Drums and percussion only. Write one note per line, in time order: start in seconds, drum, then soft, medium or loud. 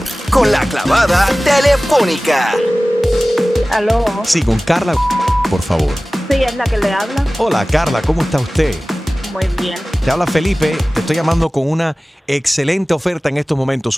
0.10 snare soft
0.10 closed hi-hat medium
0.19 snare soft
0.19 closed hi-hat soft
0.28 kick loud
0.28 closed hi-hat medium
0.36 snare medium
0.45 closed hi-hat medium
0.54 closed hi-hat soft
0.62 snare loud
0.62 closed hi-hat medium
0.79 closed hi-hat medium
0.87 snare soft
0.97 closed hi-hat medium
1.14 kick loud
1.14 snare soft
1.14 closed hi-hat medium
1.22 closed hi-hat soft
1.31 snare loud
1.31 closed hi-hat medium
1.40 snare medium
1.48 snare medium
1.48 snare soft
1.48 closed hi-hat medium
1.57 snare soft
1.57 closed hi-hat soft
1.66 kick loud
1.66 closed hi-hat loud
1.66 closed hi-hat medium
1.74 snare medium
1.83 snare medium
1.83 closed hi-hat medium
2.00 snare loud
2.00 closed hi-hat medium
2.09 snare medium
2.09 snare soft
2.17 open hi-hat medium
2.26 closed hi-hat soft
3.04 kick loud
3.04 closed hi-hat medium
3.04 closed hi-hat loud
3.04 crash loud
3.12 snare soft
3.21 closed hi-hat medium
3.21 closed hi-hat loud
3.29 closed hi-hat soft
3.38 snare loud
3.38 closed hi-hat medium
3.55 kick medium
3.55 snare medium
3.55 closed hi-hat loud
3.55 closed hi-hat medium
3.64 snare soft
3.72 closed hi-hat medium
3.90 kick loud
3.90 snare soft
3.90 closed hi-hat loud
3.90 closed hi-hat medium
4.00 closed hi-hat soft
4.07 snare loud
4.07 closed hi-hat medium
4.24 snare medium
4.24 closed hi-hat medium
4.24 closed hi-hat loud
4.33 snare soft
4.41 kick loud
4.41 closed hi-hat medium
4.50 snare soft
4.59 closed hi-hat medium
4.59 closed hi-hat loud
4.75 snare loud
4.75 closed hi-hat medium
4.84 snare medium
4.93 kick medium
4.93 open hi-hat medium
5.03 closed hi-hat soft
5.10 snare soft
5.10 closed hi-hat medium
5.19 snare medium
5.27 kick loud
5.27 snare medium
5.27 closed hi-hat loud
5.27 closed hi-hat medium
5.45 snare loud
5.45 closed hi-hat medium
5.54 snare soft
5.62 snare soft
5.62 closed hi-hat medium
5.70 snare soft
5.79 kick loud
5.79 closed hi-hat medium
5.88 snare medium
5.88 snare soft
5.97 closed hi-hat medium
6.05 closed hi-hat soft
6.13 snare loud
6.13 closed hi-hat medium
6.31 kick medium
6.31 snare medium
6.31 closed hi-hat medium
6.40 snare soft
6.48 closed hi-hat medium
6.66 kick loud
6.66 snare soft
6.66 closed hi-hat medium
6.75 closed hi-hat soft
6.83 snare loud
6.83 closed hi-hat medium
7.00 snare medium
7.00 closed hi-hat loud
7.00 closed hi-hat medium
7.09 snare soft
7.17 kick loud
7.17 closed hi-hat medium
7.26 snare medium
7.26 snare soft
7.34 closed hi-hat medium
7.52 snare loud
7.52 closed hi-hat medium
7.60 snare medium
7.69 kick medium
7.69 open hi-hat medium
7.77 closed hi-hat soft
7.86 snare soft
7.86 closed hi-hat medium
7.95 snare soft
8.04 kick loud
8.04 snare medium
8.04 closed hi-hat medium
8.21 snare loud
8.21 closed hi-hat medium
8.29 snare soft
8.37 snare soft
8.37 closed hi-hat medium
8.47 snare soft
8.55 kick loud
8.55 closed hi-hat medium
8.64 snare soft
8.72 closed hi-hat medium
8.81 closed hi-hat soft
8.89 snare loud
8.89 closed hi-hat medium
9.07 kick medium
9.07 snare medium
9.07 closed hi-hat medium
9.16 snare soft
9.24 closed hi-hat medium
9.41 kick loud
9.41 snare soft
9.41 closed hi-hat medium
9.50 closed hi-hat soft
9.59 snare loud
9.59 closed hi-hat medium
9.76 snare medium
9.76 closed hi-hat medium
9.85 snare soft
9.93 kick loud
9.93 closed hi-hat medium
10.02 snare medium
10.02 snare soft
10.11 closed hi-hat loud
10.11 closed hi-hat medium
10.28 snare loud
10.28 closed hi-hat medium
10.37 snare medium
10.45 kick medium
10.45 open hi-hat medium
10.55 closed hi-hat soft
10.62 snare soft
10.62 closed hi-hat medium
10.72 snare medium
10.79 kick loud
10.79 snare medium
10.79 closed hi-hat medium
10.96 snare loud
10.96 closed hi-hat medium
11.06 snare soft
11.14 snare soft
11.14 closed hi-hat loud
11.14 closed hi-hat medium
11.22 snare soft
11.31 kick loud
11.31 closed hi-hat medium
11.31 closed hi-hat loud
11.40 snare soft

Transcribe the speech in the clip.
Con la clavada telefónica. Aló. Sí, con Carla, por favor. Sí, es la que le habla. Hola, Carla, ¿cómo está usted? Muy bien. Te habla Felipe, te estoy llamando con una excelente oferta en estos momentos.